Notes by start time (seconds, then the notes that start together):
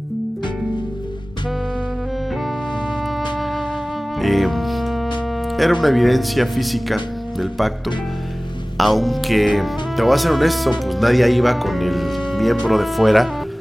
0.43 G1 G3 F#4 A4, brush sweep, snare
1.36 F#1, brush sweep, snare, hi-hat pedal
1.44 B3
1.95 B3
2.06 C4
2.30 B1 B3 F#4 A4, brush sweep
2.36 D4
3.24 brush sweep, snare, hi-hat pedal
3.88 muted upright bass stroke
4.16 C2 G#3, brush sweep
4.21 A#3 E4
5.11 brush sweep, snare, hi-hat pedal
5.73 snare
6.04 G#1 G#3 A#3 E4, brush sweep
6.97 brush sweep, snare, hi-hat pedal
7.60 E1
7.87 F1 F3, brush sweep, snare
7.92 A3 E4
7.99 G4
8.84 brush sweep, snare, hi-hat pedal
8.89 C4
9.46 F#1 A3 E4 G4, snare
9.53 D4
9.77 C2 D#4, brush sweep, snare
9.84 E4
10.71 brush sweep, snare, hi-hat pedal
10.79 C4
11.44 D4
11.64 A#1 F#3 G#3, brush sweep
11.73 C#4
12.58 brush sweep, snare, hi-hat pedal
12.65 E4
13.30 D4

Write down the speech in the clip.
Eh, era una evidencia física del pacto, aunque te voy a ser honesto, pues nadie iba con el miembro de fuera